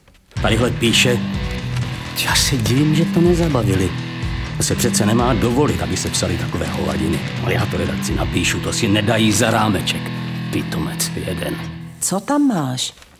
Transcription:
0.36 E2 B2 E3, kick, ride
0.61 muted distorted electric guitar stroke, ride
0.85 G2 D3 G3, snare, ride
1.09 ride
1.34 B2 F#3 B3, kick, ride
1.57 E2 B2, ride
1.81 E2 B2 E3, snare, ride
2.06 ride
2.29 E2 B2 E3, kick, ride
2.54 muted distorted electric guitar stroke, ride
2.77 G2 D3 G3, snare, ride
3.02 ride
3.24 B2 F#3 B3, kick, ride
3.50 E2 B2, ride
3.73 E2 B2 E3, snare, ride
3.98 ride
4.21 E2 B2 E3, kick, ride
4.46 muted distorted electric guitar stroke, ride
4.70 G2 D3 G3, snare, ride
4.95 ride
5.18 B2 F#3 B3, kick, ride
5.44 E2 B2, ride
5.66 E2 B2 E3, snare, ride
5.92 ride
6.14 E2 B2 E3, snare, ride
6.40 muted distorted electric guitar stroke, snare, ride
6.63 G2 D3 G3, snare, ride
6.90 snare, ride
7.12 B2 F#3 B3, snare, ride
7.27 snare
7.36 E2 B2, snare, ride
7.51 snare
7.59 G2 D3 G3, snare, ride
7.75 snare
7.85 snare, ride
7.97 snare
8.08 E2 B2 E3, kick, crash

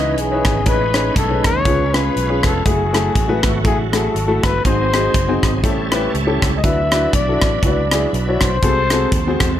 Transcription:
Already playing: C#2 E3 C#4 D#4 E4 B4 D#5
0.16 B1 G#4, closed hi-hat
0.31 D#4 E4 B4 C#5
0.45 G#1, kick, cross-stick, closed hi-hat
0.65 A1 A2 G#3 C#4 D#4 G#4 B4, kick, closed hi-hat
0.94 C#4 D#4 G#4 C#5, cross-stick, closed hi-hat
1.16 B1 A4, kick, closed hi-hat
1.30 C#4 D#4 G#4 B4
1.44 D#2 C#5, kick, cross-stick, closed hi-hat
1.65 C#2 C#3 G#3 C#4 F4 G#4 B4, kick, closed hi-hat
1.93 C#4 F4 G#4 B4, cross-stick, closed hi-hat
2.16 B1, closed hi-hat
2.29 C#4 F4 G#4 B4
2.43 F1 A4, kick, cross-stick, closed hi-hat
2.65 F#1 F#3 G#3 A3 E4 F#4 G#4, kick, closed hi-hat
2.73 A3
2.93 A3 E4 F#4 A4, cross-stick, closed hi-hat
3.15 A1, kick, closed hi-hat
3.29 A3 E4 F#4 B4
3.43 G#1, kick, cross-stick, closed hi-hat
3.64 A1 A3 E4 F#4 G#4, kick, closed hi-hat
3.92 A3 E4 F#4 G#4 A4, cross-stick, closed hi-hat
4.15 G#1, closed hi-hat
4.27 A3 E4 F#4 A4
4.43 G1 B4, kick, cross-stick, closed hi-hat
4.64 G#1 G#2 F#3 C4 D#4 F#4 G#4 C5, kick, closed hi-hat
4.93 C4 D#4 F#4 G#4, cross-stick, closed hi-hat
5.14 F#1, kick, closed hi-hat
5.28 C4 D#4 F#4 G#4
5.43 G#1, kick, cross-stick, closed hi-hat
5.63 A1 A2 G3 C#4 E4 G4 A4, kick, closed hi-hat
5.92 C#4 E4 G4 B4, cross-stick, closed hi-hat
6.14 C#2, closed hi-hat
6.27 C#4 E4 G4 A4
6.42 C#2, kick, cross-stick, closed hi-hat
6.57 D#5
6.63 D2 D3 F#3 D4 E4 F#4 B4 E5, kick, closed hi-hat
6.92 D4 E4 F#4 B4, cross-stick, closed hi-hat
7.13 B1 D5, kick, closed hi-hat
7.28 D4 E4 F#4 A4
7.42 A1, kick, cross-stick, closed hi-hat
7.63 C#2 D4 E4 F#4 B4 D5, kick, closed hi-hat
7.91 D4 E4 F#4 G#4, cross-stick, closed hi-hat
8.13 B1, closed hi-hat
8.28 D4 E4 F#4 C#5
8.41 B1 C5, kick, cross-stick, closed hi-hat
8.62 C2 C3 G#3 C4 F#4 G#4 A4, kick, closed hi-hat
8.90 C4 F#4 G#4 A4, cross-stick, closed hi-hat
9.12 D#2, kick, closed hi-hat
9.27 C4 F#4 G#4 C5
9.40 E2, kick, cross-stick, closed hi-hat

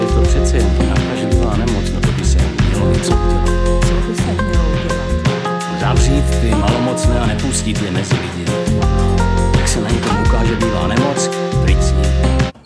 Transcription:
Already playing: F3 F4 G4 C5
0.08 C2, ride, shaker
0.22 F3 F4, kick, ride, shaker
0.26 G4 D#5
0.45 shaker
0.59 ride, shaker
0.80 C4, snare, triangle, shaker
0.96 snare, ride, shaker
1.15 shaker
1.32 F2, kick, ride, triangle, shaker
1.52 F1, snare, shaker
1.67 ride, shaker
1.87 ride, shaker
2.03 C2, snare, ride, shaker
2.24 C2, shaker
2.39 snare, ride, shaker
2.58 G1, snare, ride, shaker
2.74 F1 F3 F4 G4 C5, shaker
2.94 snare, ride, shaker
3.08 F1 F3 F4, kick, ride, shaker
3.12 G#4 C5
3.30 shaker
3.46 C5, ride, shaker
3.66 ride, triangle, shaker
3.82 snare, ride, shaker
4.02 shaker
4.17 F2, snare, ride, triangle, shaker
4.38 F1 C5, shaker
4.53 kick, ride, shaker
4.73 snare, shaker
4.89 C5, ride, shaker
5.09 D#2, shaker
5.23 F3 F4 G#4 C5, snare, ride, shaker
5.45 G#4, ride, shaker
5.61 ride, shaker
5.80 C2, ride, shaker
5.93 F3 F4, kick, ride, shaker
5.98 G#4 D#5
6.16 shaker
6.32 ride, shaker
6.52 D#4, snare, triangle, shaker
6.67 snare, ride, shaker
6.87 shaker
7.03 F2, kick, ride, triangle, shaker
7.23 F1, snare, shaker
7.39 ride, shaker
7.59 ride, shaker
7.75 snare, ride, shaker
7.95 snare, shaker
8.11 snare, ride, shaker
8.31 shaker
8.45 F3 F4 G#4 C5, snare, ride, shaker
8.66 F1, ride, shaker
8.78 F3 F4, kick, ride
8.82 F1 G4 C5, shaker
9.02 shaker
9.18 A#4, ride, shaker
9.37 ride, triangle, shaker
9.54 snare, ride, shaker
9.73 shaker
9.89 F2, snare, ride, triangle, shaker
10.09 F1 A#4, shaker
10.25 kick, ride, shaker
10.45 snare, shaker
10.61 C5, ride, shaker
10.81 D#2, shaker
10.95 F3 F4 G4 C5, snare, ride, shaker
11.16 G4, ride, shaker
11.32 ride, shaker
11.52 C2, ride, shaker
11.65 F3 F4, kick, ride, shaker
11.70 G4 D#5
11.87 shaker
12.04 ride, shaker
12.23 C4, snare, triangle, shaker
12.39 snare, ride, shaker

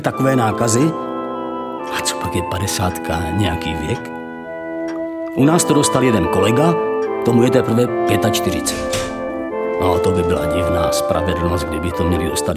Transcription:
0.12 C2 A3 E4 E5 D6
0.51 C6
0.93 B3
1.35 B5
1.78 D2 C4 F4 D5 A5
2.22 C5
2.65 E2 B3 E4 B4 G#5
4.45 E4 E5
5.40 A2 A3 B4 D5 B5
5.62 C4
5.83 A3
6.04 C4
6.24 A2 A3 A4 A5
6.45 C4
6.66 A3
6.85 C4
7.05 A2 A3 G4 C5 G5
7.26 C4
7.47 A3 E5
7.66 C4
7.86 F2 A3 F4 D5 F5
8.07 C4
8.27 A3
8.46 C4 D4 D5
8.66 F2 A3 C4 C5
8.88 C4
9.10 A3
9.30 C4 E4 E5
9.51 F2 A3 A4 C5 A5
9.73 C4
9.93 A3 E5
10.16 C4
10.35 D2 D4 D5 F5 D6
10.56 F4
10.75 D4 G5
10.94 F4
11.13 D2 D4 C5 A5 C6
11.33 F4
11.52 D4 F5
11.70 F4
11.90 D2 D4 B4 D5 B5
12.10 F4 G4 G5
12.28 D4 A4 A5
12.49 F4 G4

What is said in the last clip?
takové nákazy? A co pak je padesátka nějaký věk? U nás to dostal jeden kolega, tomu je teprve 45. No, to by byla divná spravedlnost, kdyby to měli dostat